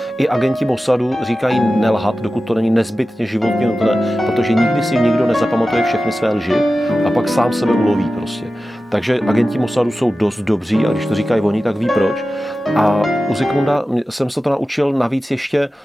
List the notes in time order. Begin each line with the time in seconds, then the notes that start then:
Already playing: D#3 G3 C#4 C#5
0.34 D#5
1.12 G5
1.50 G#2 F#3 C4 G#5
3.42 G#2 F#3 C4 F4 F5
3.81 G#2 F#3 C4 E4 E5
4.19 F#4 F#5
4.57 D#3 F3 F4 C5 F5
4.96 D#4 D#5
5.34 C#4 C#5
5.67 F#5
5.73 F4 F5
6.50 D4 D5
6.89 E3 G3 D4
7.26 B3 B4
7.66 A#2 G#3 A#3 D4 A#4
9.20 A#2 G#3 D4
10.73 D#3 G3 C#4
11.83 C5
11.89 C#4 C#5
12.66 D#3 G3 C#4 D#4 D#5
13.04 F4 F5
13.42 G4 G5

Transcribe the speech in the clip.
I agenti Mossadu říkají nelhat, dokud to není nezbytně životně nutné, protože nikdy si nikdo nezapamatuje všechny své lži a pak sám sebe uloví prostě. Takže agenti Mossadu jsou dost dobří a když to říkají oni, tak ví proč. A u Zikmunda jsem se to naučil navíc ještě,